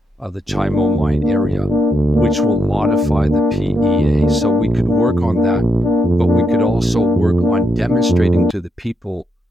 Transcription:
0.48 tuba G1
0.73 euphonium A#3, trombone D4
0.95 tuba D2
1.22 euphonium A#3, trombone D4
1.44 tuba G1
1.70 euphonium A#3, trombone D4
1.91 tuba D2
2.14 euphonium A#3, trombone D4
2.35 euphonium A#3, trombone D4
2.55 tuba G1
2.82 euphonium A#3, trombone D4
3.04 tuba D2
3.29 euphonium A#3, trombone D4
3.51 tuba G1
3.75 euphonium A#3, trombone D4
3.98 tuba D2
4.21 euphonium A#3, trombone D4
4.41 euphonium A#3, trombone D4
4.61 tuba A#1
4.87 euphonium A#3, trombone D4
5.09 tuba F2
5.35 euphonium A#3, trombone D4
5.56 tuba A#1
5.83 euphonium A#3, trombone D4
6.04 tuba F2
6.27 euphonium A#3, trombone D4
6.47 euphonium A#3, trombone D4
6.67 tuba A#1
6.93 euphonium A#3, trombone D4
7.16 tuba F2
7.40 euphonium A#3, trombone D4
7.62 tuba A#1
7.89 euphonium A#3, trombone D4
8.09 tuba F2
8.35 euphonium A#3, trombone D4

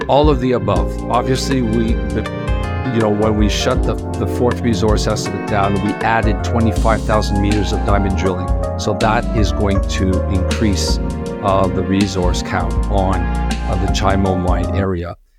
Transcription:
Already playing: analog synth pad C#3 G3 F4 C5, fm electric piano D#3 C#4 F4 G4 C5
0.01 analog synth bass C2, cross-stick
0.23 analog synth bass C2, kick
0.60 analog synth bass A1
0.74 analog synth bass A#1, fm electric piano A#2 F3 D4 G4, analog synth pad D3 G#3 G5, synth bell C5, kick, closed hi-hat
0.78 fm electric piano G#4 C5
0.98 closed hi-hat
1.14 closed hi-hat
1.35 closed hi-hat
1.51 cross-stick, closed hi-hat
1.73 closed hi-hat
1.88 analog synth bass D2, synth bell A#4, kick, closed hi-hat
2.10 closed hi-hat
2.15 synth bell D5
2.26 analog synth bass F2, clean electric guitar A#4 D5, closed hi-hat
2.48 analog synth bass F2, clean electric guitar G#4 C5, kick, closed hi-hat
2.63 clean electric guitar F4 G#4, closed hi-hat
2.85 clean electric guitar D4 F4
3.00 fm electric piano G4 A#4, cross-stick, closed hi-hat
3.22 analog synth bass F1, fm electric piano A#4 D5, closed hi-hat
3.38 analog synth bass E1, kick
3.60 fm electric piano D5 F5, closed hi-hat
3.71 fm electric piano F3, closed hi-hat
3.75 analog synth bass F1, analog synth pad D#3 F3 A3 F#4, fm electric piano C4 D#4 F#4 G#4, kick
3.83 fm electric piano A4, closed hi-hat
3.98 closed hi-hat
4.14 synth bell C5, closed hi-hat
4.35 closed hi-hat
4.41 synth bell D#5
4.51 synth bell C5, cross-stick, closed hi-hat
4.61 synth bell F5
4.73 closed hi-hat
4.88 analog synth bass C2, kick, closed hi-hat
5.10 closed hi-hat
5.26 analog synth bass C2, clean electric guitar D#4 F#4, closed hi-hat
5.48 analog synth bass C2, clean electric guitar F#4 A4, closed hi-hat
5.63 clean electric guitar A4 C5, closed hi-hat
5.76 closed hi-hat
5.85 clean electric guitar F#4 A4, closed hi-hat
6.01 analog synth bass F1, cross-stick, closed hi-hat
6.23 analog synth bass F1, fm electric piano C5 D#5, kick, closed hi-hat
6.39 analog synth bass F2, fm electric piano F5
6.60 fm electric piano A4 C5, closed hi-hat
6.76 analog synth bass A#1, fm electric piano C#3 G#3 C4, analog synth pad C#3 G#3 A#3 F4, kick, closed hi-hat, crash
6.98 closed hi-hat
7.13 fm electric piano G#5, closed hi-hat
7.36 closed hi-hat
7.50 synth bell D#5, fm electric piano G5, snare, closed hi-hat
7.73 closed hi-hat
7.77 synth bell G5
7.88 analog synth bass D#2, fm electric piano F5, synth bell F5, kick, closed hi-hat
7.99 synth bell A#5
8.10 closed hi-hat
8.25 analog synth bass F2, fm electric piano C#5, closed hi-hat
8.48 analog synth bass F2, kick, closed hi-hat
8.63 fm electric piano D#5, closed hi-hat
9.00 analog synth bass E1, analog synth pad D3 F#3 E4, fm electric piano F#3 G#3 D4 E5, snare, closed hi-hat
9.23 analog synth bass G#1, closed hi-hat
9.38 analog synth bass D2, fm electric piano D5, kick
9.60 closed hi-hat
9.71 closed hi-hat
9.75 analog synth bass D#2, analog synth pad C#3 G3 A#3 F4, fm electric piano C#5, kick
9.83 closed hi-hat
9.98 closed hi-hat
10.12 fm electric piano C5, closed hi-hat
10.35 closed hi-hat
10.50 fm electric piano A#4, snare, closed hi-hat
10.73 closed hi-hat
10.88 analog synth bass D#2, fm electric piano C#3 F3 G3 C4 A#4, kick, closed hi-hat
11.10 closed hi-hat
11.26 analog synth bass A#1, closed hi-hat
11.48 analog synth bass A#1, closed hi-hat
11.64 closed hi-hat
12.01 analog synth bass C2, synth bell G5, snare, closed hi-hat
12.23 analog synth bass C2, kick, closed hi-hat
12.27 synth bell A#5
12.48 synth bell C6
12.60 analog synth bass A1, closed hi-hat
12.71 closed hi-hat
12.76 analog synth bass A#1, analog synth pad D3 F3 F4, kick
12.83 closed hi-hat
12.98 closed hi-hat
13.12 fm electric piano G#5, closed hi-hat
13.35 closed hi-hat
13.50 fm electric piano G5, snare, closed hi-hat
13.73 closed hi-hat
13.88 analog synth bass D2, fm electric piano D3 G3 G#3 C4 F5, kick, closed hi-hat
14.10 closed hi-hat
14.25 analog synth bass F2, fm electric piano D5, closed hi-hat
14.48 analog synth bass F2, kick, closed hi-hat
14.63 fm electric piano D#5, closed hi-hat

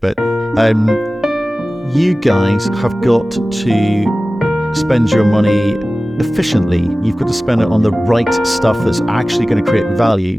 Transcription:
0.18 upright piano A#2, grand piano A#4
0.53 upright piano D4
0.88 upright piano F4, grand piano C5
1.23 upright piano D4, grand piano D5
1.59 upright piano F3
1.95 upright piano D4
2.29 upright piano A#2, grand piano A#4
2.65 upright piano G3
3.01 upright piano A#3
3.36 upright piano G3
3.70 upright piano F3 F5
4.06 upright piano G3 A#5
4.41 upright piano D#2, grand piano A#4
4.76 upright piano D#3
5.12 upright piano G3, grand piano C5
5.47 upright piano D#3, grand piano C5
5.83 upright piano A#2
6.18 upright piano D#3
6.52 upright piano F2
6.87 upright piano D4
7.22 upright piano F4
7.58 upright piano F2
7.92 upright piano F3 F5
8.27 upright piano C4 A5, grand piano A#4
8.63 upright piano A#2
8.80 upright piano F3
8.98 upright piano D4
9.15 upright piano F3
9.32 upright piano F4
9.49 upright piano D4
9.67 upright piano F3, grand piano C5
9.85 upright piano F4
10.03 upright piano D4

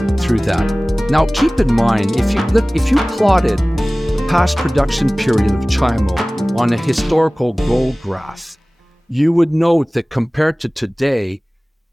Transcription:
Already playing: french horn section C3 C4 E4 G4, grand piano C3 C4, nylon-string guitar G4
0.00 nylon-string guitar G3, grand piano E4 G4
0.09 808-style bass C2, closed hi-hat
0.18 nylon-string guitar F3 F4, closed hi-hat
0.28 closed hi-hat
0.38 nylon-string guitar E3 E4, closed hi-hat
0.43 closed hi-hat
0.49 closed hi-hat
0.53 grand piano D#3, closed hi-hat
0.58 808-style bass D#1, brass ensemble A#1 G2 D#3, french horn section D#3 D#4 G4 A#4, nylon-string guitar G3 G4, grand piano D#4 G4, closed hi-hat
0.63 grand piano A#4
0.69 closed hi-hat
0.89 808-style bass D#1, closed hi-hat
0.98 nylon-string guitar A#3 A#4, closed hi-hat
1.09 closed hi-hat
1.18 808-style bass D#1, nylon-string guitar D4 D5, closed hi-hat
1.29 closed hi-hat
1.38 nylon-string guitar C4 C5, clap, closed hi-hat
1.49 closed hi-hat
1.58 808-style bass D#1, closed hi-hat
1.69 nylon-string guitar A#3 A#4, closed hi-hat
1.78 nylon-string guitar G3 G4, closed hi-hat
1.89 closed hi-hat
1.98 nylon-string guitar A3 A4, closed hi-hat
2.03 closed hi-hat
2.09 closed hi-hat
2.13 grand piano A#3 F4, closed hi-hat
2.18 808-style bass A#1, nylon-string guitar G3 G4, french horn section A#3 C4 D4, grand piano C5, closed hi-hat
2.22 grand piano D5
2.29 closed hi-hat
2.38 808-style bass A#2, clap
2.49 808-style bass A#1, closed hi-hat
2.58 nylon-string guitar A#3 A#4, closed hi-hat
2.69 closed hi-hat
2.78 808-style bass A#1, nylon-string guitar C4 C5, closed hi-hat, open hi-hat
2.83 closed hi-hat
2.89 closed hi-hat
2.93 closed hi-hat
2.98 nylon-string guitar A3 A4, clap, closed hi-hat
3.09 closed hi-hat
3.18 nylon-string guitar G3 G4, closed hi-hat
3.29 808-style bass A#1, closed hi-hat
3.38 nylon-string guitar F3 F4, closed hi-hat
3.48 closed hi-hat
3.58 808-style bass A#1, nylon-string guitar E3 E4, closed hi-hat
3.74 808-style bass D1, grand piano D3 D4, nylon-string guitar A4, closed hi-hat, crash
3.79 nylon-string guitar A3, grand piano F4 A4
3.89 closed hi-hat
4.09 808-style bass D1, closed hi-hat
4.18 nylon-string guitar C4 C5, closed hi-hat
4.29 closed hi-hat
4.38 808-style bass D2, nylon-string guitar D4 D5, closed hi-hat
4.49 closed hi-hat
4.58 nylon-string guitar C4 C5, clap, closed hi-hat
4.69 closed hi-hat
4.75 808-style bass D1, grand piano D3 D4 F4, closed hi-hat
4.80 grand piano A4
4.89 nylon-string guitar A#3 A#4, closed hi-hat
4.98 nylon-string guitar G3 G4, closed hi-hat
5.08 closed hi-hat
5.18 nylon-string guitar A3 A4, closed hi-hat
5.23 closed hi-hat
5.29 closed hi-hat
5.33 grand piano C3 C4, closed hi-hat
5.38 808-style bass C2, nylon-string guitar G3 G4, grand piano E4, closed hi-hat
5.42 grand piano G4
5.49 closed hi-hat
5.58 808-style bass D2
5.69 808-style bass C2, closed hi-hat
5.78 nylon-string guitar A#3 A#4, closed hi-hat
5.89 closed hi-hat
5.98 808-style bass C2, nylon-string guitar C4 C5, closed hi-hat
6.09 closed hi-hat
6.18 nylon-string guitar A3 A4, clap, closed hi-hat
6.29 closed hi-hat
6.36 grand piano C3 C4 E4, nylon-string guitar G3 G4, closed hi-hat
6.40 grand piano G4
6.49 closed hi-hat
6.58 nylon-string guitar F3 F4, closed hi-hat
6.69 closed hi-hat
6.77 nylon-string guitar E3 E4, closed hi-hat
6.83 closed hi-hat
6.89 closed hi-hat
6.93 closed hi-hat
6.98 808-style bass D1, grand piano D3 D4 F4 A4, nylon-string guitar F3, snare
7.58 808-style bass D1, grand piano D3 D4 F4 A4, nylon-string guitar F3, crash

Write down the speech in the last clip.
through that. Now, keep in mind, if you look, if you plotted the past production period of Chimo on a historical gold graph, you would note that compared to today,